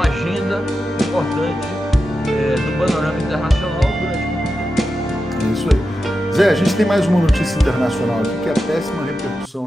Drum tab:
RD |xxxxxx|xxxxxx|xxxxxx|xxxxxx|
SD |---o--|---o--|---o--|---o--|
BD |o-----|o----o|o-----|o----o|

RD |xxxxxx|
SD |---o--|
BD |o-----|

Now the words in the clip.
agenda importante é, do panorama internacional durante muito tempo. É isso aí. Zé, a gente tem mais uma notícia internacional aqui, que é a péssima repercussão